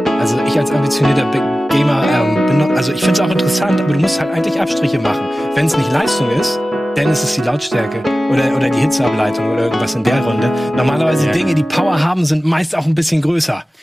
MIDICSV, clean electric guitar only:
0, 0, Header, 1, 2, 480
1, 0, Start_track
1, 0, Key_signature, 4, "major"
1, 0, Tempo, 660793
1, 35, Time_signature, 6, 3, 24, 8
1, 1955, Tempo, 670391
1, 8640, End_track
2, 0, Start_track
2, 0, Title_t, "Clean electric guitar"
2, 0, Program_c, 0, 27
2, 49, Note_on_c, 0, 68, 96
2, 759, Note_off_c, 0, 68, 0
2, 762, Note_on_c, 0, 66, 85
2, 1209, Note_off_c, 0, 66, 0
2, 1241, Note_on_c, 0, 64, 83
2, 1480, Note_on_c, 0, 63, 73
2, 1485, Note_off_c, 0, 64, 0
2, 1990, Note_off_c, 0, 63, 0
2, 2919, Note_on_c, 0, 64, 59
2, 3646, Note_on_c, 0, 68, 77
2, 3664, Note_off_c, 0, 64, 0
2, 4135, Note_off_c, 0, 68, 0
2, 4138, Note_on_c, 0, 69, 83
2, 4376, Note_off_c, 0, 69, 0
2, 4379, Note_on_c, 0, 71, 80
2, 5298, Note_off_c, 0, 71, 0
2, 5804, Note_on_c, 0, 61, 76
2, 6520, Note_off_c, 0, 61, 0
2, 6523, Note_on_c, 0, 64, 82
2, 7000, Note_on_c, 0, 66, 88
2, 7009, Note_off_c, 0, 64, 0
2, 7063, Note_off_c, 0, 66, 0
2, 7238, Note_on_c, 0, 68, 79
2, 7868, Note_off_c, 0, 68, 0
2, 7868, Note_on_c, 0, 66, 79
2, 8170, Note_off_c, 0, 66, 0
2, 8640, End_track
0, 0, End_of_file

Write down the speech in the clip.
Also ich als ambitionierter Gamer ähm, bin noch, also ich finde es auch interessant, aber du musst halt eigentlich Abstriche machen. Wenn es nicht Leistung ist, dann ist es die Lautstärke oder, oder die Hitzeableitung oder irgendwas in der Runde. Normalerweise ja, Dinge, die Power haben, sind meist auch ein bisschen größer.